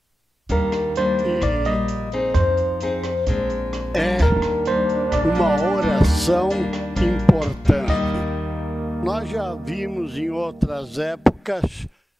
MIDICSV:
0, 0, Header, 1, 6, 480
1, 0, Start_track
1, 0, Key_signature, -3, "major"
1, 0, Tempo, 461184
1, 519, Time_signature, 4, 2, 24, 8
1, 12499, End_track
2, 0, Start_track
2, 0, Title_t, "Tine electric piano"
2, 0, Program_c, 0, 4
2, 540, Note_on_c, 0, 70, 77
2, 979, Note_off_c, 0, 70, 0
2, 1013, Note_on_c, 0, 72, 84
2, 1489, Note_on_c, 0, 74, 79
2, 1503, Note_off_c, 0, 72, 0
2, 1729, Note_on_c, 0, 75, 85
2, 1734, Note_off_c, 0, 74, 0
2, 2408, Note_off_c, 0, 75, 0
2, 2439, Note_on_c, 0, 72, 86
2, 3365, Note_off_c, 0, 72, 0
2, 4397, Note_on_c, 0, 70, 93
2, 4867, Note_on_c, 0, 72, 86
2, 4879, Note_off_c, 0, 70, 0
2, 5345, Note_on_c, 0, 74, 77
2, 5355, Note_off_c, 0, 72, 0
2, 7696, Note_off_c, 0, 74, 0
2, 8219, Note_on_c, 0, 75, 88
2, 11734, Note_off_c, 0, 75, 0
2, 12499, End_track
3, 0, Start_track
3, 0, Title_t, "Trombone"
3, 0, Program_c, 1, 57
3, 4371, Note_on_c, 1, 62, 114
3, 7929, Note_off_c, 1, 62, 0
3, 8208, Note_on_c, 1, 58, 75
3, 11723, Note_off_c, 1, 58, 0
3, 12499, End_track
4, 0, Start_track
4, 0, Title_t, "Nylon-string guitar"
4, 0, Program_c, 2, 24
4, 516, Note_on_c, 2, 51, 47
4, 521, Note_on_c, 2, 55, 49
4, 523, Note_on_c, 2, 58, 44
4, 527, Note_on_c, 2, 62, 50
4, 962, Note_off_c, 2, 55, 0
4, 965, Note_off_c, 2, 58, 0
4, 966, Note_off_c, 2, 62, 0
4, 1011, Note_on_c, 2, 55, 54
4, 1017, Note_on_c, 2, 58, 51
4, 1022, Note_on_c, 2, 62, 59
4, 1458, Note_off_c, 2, 51, 0
4, 1484, Note_on_c, 2, 46, 56
4, 1485, Note_off_c, 2, 55, 0
4, 1488, Note_off_c, 2, 58, 0
4, 1490, Note_off_c, 2, 62, 0
4, 1719, Note_on_c, 2, 55, 49
4, 1726, Note_on_c, 2, 58, 53
4, 2165, Note_off_c, 2, 55, 0
4, 2168, Note_off_c, 2, 58, 0
4, 2219, Note_on_c, 2, 60, 62
4, 2221, Note_on_c, 2, 63, 60
4, 2223, Note_on_c, 2, 68, 62
4, 2423, Note_off_c, 2, 46, 0
4, 2457, Note_on_c, 2, 53, 47
4, 2897, Note_off_c, 2, 60, 0
4, 2897, Note_off_c, 2, 63, 0
4, 2897, Note_off_c, 2, 68, 0
4, 2937, Note_on_c, 2, 60, 50
4, 2944, Note_on_c, 2, 63, 48
4, 2946, Note_on_c, 2, 68, 55
4, 3243, Note_off_c, 2, 60, 0
4, 3245, Note_off_c, 2, 63, 0
4, 3247, Note_off_c, 2, 68, 0
4, 3391, Note_off_c, 2, 53, 0
4, 3414, Note_on_c, 2, 56, 56
4, 3417, Note_on_c, 2, 46, 50
4, 3424, Note_on_c, 2, 60, 55
4, 3427, Note_on_c, 2, 62, 56
4, 4096, Note_off_c, 2, 56, 0
4, 4100, Note_off_c, 2, 60, 0
4, 4100, Note_off_c, 2, 62, 0
4, 4127, Note_on_c, 2, 55, 60
4, 4130, Note_on_c, 2, 58, 61
4, 4137, Note_on_c, 2, 62, 60
4, 4353, Note_off_c, 2, 46, 0
4, 4372, Note_on_c, 2, 51, 48
4, 4813, Note_off_c, 2, 55, 0
4, 4813, Note_off_c, 2, 58, 0
4, 4817, Note_off_c, 2, 62, 0
4, 4855, Note_on_c, 2, 55, 51
4, 4858, Note_on_c, 2, 58, 50
4, 4867, Note_on_c, 2, 62, 62
4, 5310, Note_off_c, 2, 51, 0
4, 5341, Note_on_c, 2, 46, 55
4, 5537, Note_off_c, 2, 55, 0
4, 5537, Note_off_c, 2, 58, 0
4, 5539, Note_off_c, 2, 62, 0
4, 5568, Note_on_c, 2, 55, 48
4, 5573, Note_on_c, 2, 58, 53
4, 5580, Note_on_c, 2, 62, 62
4, 6013, Note_off_c, 2, 55, 0
4, 6016, Note_off_c, 2, 58, 0
4, 6017, Note_off_c, 2, 62, 0
4, 6059, Note_on_c, 2, 55, 56
4, 6063, Note_on_c, 2, 58, 59
4, 6066, Note_on_c, 2, 62, 69
4, 6273, Note_off_c, 2, 46, 0
4, 6285, Note_on_c, 2, 51, 48
4, 6738, Note_off_c, 2, 55, 0
4, 6739, Note_off_c, 2, 58, 0
4, 6740, Note_off_c, 2, 62, 0
4, 6767, Note_on_c, 2, 55, 54
4, 6771, Note_on_c, 2, 58, 49
4, 6777, Note_on_c, 2, 62, 59
4, 7211, Note_off_c, 2, 55, 0
4, 7214, Note_off_c, 2, 58, 0
4, 7215, Note_off_c, 2, 62, 0
4, 7224, Note_off_c, 2, 51, 0
4, 7239, Note_on_c, 2, 46, 53
4, 7247, Note_on_c, 2, 55, 48
4, 7251, Note_on_c, 2, 58, 55
4, 7255, Note_on_c, 2, 62, 58
4, 7724, Note_off_c, 2, 58, 0
4, 7725, Note_off_c, 2, 55, 0
4, 7730, Note_off_c, 2, 62, 0
4, 7966, Note_on_c, 2, 55, 57
4, 7972, Note_on_c, 2, 58, 59
4, 8181, Note_off_c, 2, 46, 0
4, 8182, Note_on_c, 2, 51, 56
4, 8196, Note_off_c, 2, 55, 0
4, 8208, Note_on_c, 2, 55, 54
4, 8212, Note_off_c, 2, 58, 0
4, 8224, Note_on_c, 2, 58, 60
4, 11824, Note_off_c, 2, 51, 0
4, 11851, Note_off_c, 2, 55, 0
4, 11867, Note_off_c, 2, 58, 0
4, 12499, End_track
5, 0, Start_track
5, 0, Title_t, "Upright bass"
5, 0, Program_c, 3, 32
5, 517, Note_on_c, 3, 39, 86
5, 1440, Note_off_c, 3, 39, 0
5, 1480, Note_on_c, 3, 34, 87
5, 2403, Note_off_c, 3, 34, 0
5, 2442, Note_on_c, 3, 41, 87
5, 3366, Note_off_c, 3, 41, 0
5, 3401, Note_on_c, 3, 34, 98
5, 4326, Note_off_c, 3, 34, 0
5, 4367, Note_on_c, 3, 39, 94
5, 5289, Note_off_c, 3, 39, 0
5, 5335, Note_on_c, 3, 34, 92
5, 6253, Note_off_c, 3, 34, 0
5, 6292, Note_on_c, 3, 39, 93
5, 7210, Note_off_c, 3, 39, 0
5, 7249, Note_on_c, 3, 34, 93
5, 8167, Note_off_c, 3, 34, 0
5, 8206, Note_on_c, 3, 39, 84
5, 11721, Note_off_c, 3, 39, 0
5, 12499, End_track
6, 0, Start_track
6, 0, Title_t, "Drums"
6, 513, Note_on_c, 9, 42, 38
6, 514, Note_on_c, 9, 36, 55
6, 617, Note_off_c, 9, 42, 0
6, 618, Note_off_c, 9, 36, 0
6, 752, Note_on_c, 9, 37, 54
6, 752, Note_on_c, 9, 42, 26
6, 856, Note_off_c, 9, 37, 0
6, 856, Note_off_c, 9, 42, 0
6, 994, Note_on_c, 9, 42, 41
6, 1098, Note_off_c, 9, 42, 0
6, 1235, Note_on_c, 9, 42, 26
6, 1339, Note_off_c, 9, 42, 0
6, 1474, Note_on_c, 9, 37, 53
6, 1474, Note_on_c, 9, 42, 42
6, 1477, Note_on_c, 9, 36, 55
6, 1578, Note_off_c, 9, 37, 0
6, 1578, Note_off_c, 9, 42, 0
6, 1581, Note_off_c, 9, 36, 0
6, 1718, Note_on_c, 9, 42, 24
6, 1822, Note_off_c, 9, 42, 0
6, 1960, Note_on_c, 9, 42, 43
6, 2064, Note_off_c, 9, 42, 0
6, 2206, Note_on_c, 9, 42, 25
6, 2310, Note_off_c, 9, 42, 0
6, 2441, Note_on_c, 9, 36, 54
6, 2441, Note_on_c, 9, 37, 54
6, 2441, Note_on_c, 9, 42, 38
6, 2545, Note_off_c, 9, 36, 0
6, 2545, Note_off_c, 9, 37, 0
6, 2545, Note_off_c, 9, 42, 0
6, 2679, Note_on_c, 9, 42, 25
6, 2784, Note_off_c, 9, 42, 0
6, 2919, Note_on_c, 9, 42, 38
6, 3023, Note_off_c, 9, 42, 0
6, 3159, Note_on_c, 9, 37, 51
6, 3159, Note_on_c, 9, 42, 22
6, 3263, Note_off_c, 9, 37, 0
6, 3263, Note_off_c, 9, 42, 0
6, 3399, Note_on_c, 9, 42, 41
6, 3403, Note_on_c, 9, 36, 56
6, 3503, Note_off_c, 9, 42, 0
6, 3507, Note_off_c, 9, 36, 0
6, 3642, Note_on_c, 9, 42, 23
6, 3746, Note_off_c, 9, 42, 0
6, 3882, Note_on_c, 9, 37, 50
6, 3882, Note_on_c, 9, 42, 36
6, 3986, Note_off_c, 9, 37, 0
6, 3986, Note_off_c, 9, 42, 0
6, 4123, Note_on_c, 9, 42, 25
6, 4227, Note_off_c, 9, 42, 0
6, 4359, Note_on_c, 9, 42, 42
6, 4366, Note_on_c, 9, 36, 52
6, 4463, Note_off_c, 9, 42, 0
6, 4470, Note_off_c, 9, 36, 0
6, 4603, Note_on_c, 9, 37, 57
6, 4603, Note_on_c, 9, 42, 24
6, 4707, Note_off_c, 9, 37, 0
6, 4707, Note_off_c, 9, 42, 0
6, 4844, Note_on_c, 9, 42, 37
6, 4948, Note_off_c, 9, 42, 0
6, 5092, Note_on_c, 9, 42, 24
6, 5196, Note_off_c, 9, 42, 0
6, 5328, Note_on_c, 9, 37, 58
6, 5328, Note_on_c, 9, 42, 44
6, 5330, Note_on_c, 9, 36, 54
6, 5432, Note_off_c, 9, 37, 0
6, 5432, Note_off_c, 9, 42, 0
6, 5434, Note_off_c, 9, 36, 0
6, 5569, Note_on_c, 9, 42, 25
6, 5673, Note_off_c, 9, 42, 0
6, 5804, Note_on_c, 9, 42, 42
6, 5908, Note_off_c, 9, 42, 0
6, 6051, Note_on_c, 9, 42, 24
6, 6155, Note_off_c, 9, 42, 0
6, 6290, Note_on_c, 9, 36, 55
6, 6290, Note_on_c, 9, 37, 56
6, 6290, Note_on_c, 9, 42, 44
6, 6394, Note_off_c, 9, 36, 0
6, 6394, Note_off_c, 9, 37, 0
6, 6394, Note_off_c, 9, 42, 0
6, 6532, Note_on_c, 9, 42, 25
6, 6636, Note_off_c, 9, 42, 0
6, 6770, Note_on_c, 9, 42, 37
6, 6874, Note_off_c, 9, 42, 0
6, 7006, Note_on_c, 9, 37, 58
6, 7006, Note_on_c, 9, 42, 25
6, 7110, Note_off_c, 9, 37, 0
6, 7110, Note_off_c, 9, 42, 0
6, 7248, Note_on_c, 9, 36, 57
6, 7248, Note_on_c, 9, 42, 43
6, 7352, Note_off_c, 9, 36, 0
6, 7352, Note_off_c, 9, 42, 0
6, 7486, Note_on_c, 9, 42, 25
6, 7590, Note_off_c, 9, 42, 0
6, 7720, Note_on_c, 9, 37, 55
6, 7720, Note_on_c, 9, 42, 37
6, 7824, Note_off_c, 9, 37, 0
6, 7824, Note_off_c, 9, 42, 0
6, 7961, Note_on_c, 9, 42, 23
6, 7962, Note_on_c, 9, 36, 48
6, 8065, Note_off_c, 9, 42, 0
6, 8066, Note_off_c, 9, 36, 0
6, 8200, Note_on_c, 9, 49, 58
6, 8202, Note_on_c, 9, 36, 70
6, 8304, Note_off_c, 9, 49, 0
6, 8306, Note_off_c, 9, 36, 0
6, 12499, End_track
0, 0, End_of_file